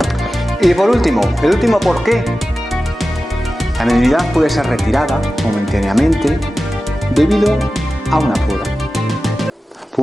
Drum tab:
HH |xxxxxxxxxxxxxxxx|xxxxxxxxxxxxxxxx|xxxxxxxxxxxxxxxx|xxxxxxxxxxxxxxxx|
SD |----o-------o---|----o---o---o---|----o-------o---|----o---o---oooo|
BD |o-----o-o-o-----|o-------o-------|o-----o-o-o-----|o-------o-o-----|